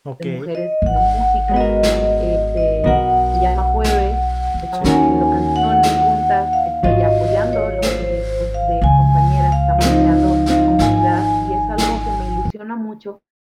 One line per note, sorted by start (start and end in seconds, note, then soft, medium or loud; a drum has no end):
0.55 0.85 D#5 medium
0.82 2.80 G#1 medium
0.82 brush sweep soft
0.86 1.56 F#5 medium
1.49 4.83 G#3 soft
1.54 2.83 B3 soft
1.54 2.85 F#4 soft
1.54 2.56 D#5 medium
1.60 2.85 A#4 soft
1.83 brush sweep soft
1.83 snare soft
1.83 hi-hat pedal soft
2.57 2.87 D#5 medium
2.83 4.49 B1 medium
2.83 4.84 B3 soft
2.83 4.85 F#4 soft
2.83 4.85 A#4 soft
2.83 brush sweep soft
2.88 4.92 F#5 medium
3.84 brush sweep soft
3.84 snare soft
3.84 hi-hat pedal soft
4.54 muted upright bass stroke soft
4.84 6.78 D#2 medium
4.84 6.83 D#3 soft
4.84 6.83 C#4 soft
4.84 6.83 F#4 soft
4.84 6.83 A#4 soft
4.84 brush sweep soft
4.84 snare soft
4.88 5.51 G#5 medium
5.56 6.56 F#5 medium
5.83 brush sweep soft
5.83 snare soft
5.83 hi-hat pedal soft
6.53 6.84 F5 medium
6.82 8.77 G#1 medium
6.82 8.81 F#3 soft
6.82 8.81 F4 soft
6.82 7.54 D#5 medium
6.82 brush sweep soft
7.53 7.84 C#5 medium
7.82 8.53 C5 medium
7.82 brush sweep soft
7.82 snare soft
7.82 hi-hat pedal soft
8.54 8.84 F5 medium
8.80 10.75 C#2 medium
8.80 9.52 G#5 medium
8.80 brush sweep soft
9.52 10.50 F5 medium
9.79 10.46 F3 soft
9.79 brush sweep soft
9.79 snare soft
9.79 hi-hat pedal medium
9.85 10.48 C4 soft
9.90 10.49 D#4 medium
10.46 12.50 F3 soft
10.46 12.50 C4 soft
10.46 snare soft
10.51 12.50 D#4 soft
10.51 10.81 F5 medium
10.79 12.41 G#1 medium
10.79 12.50 G#5 medium
10.79 brush sweep soft
10.79 snare soft
11.78 brush sweep soft
11.78 snare soft
11.78 hi-hat pedal soft
12.45 12.50 A1 medium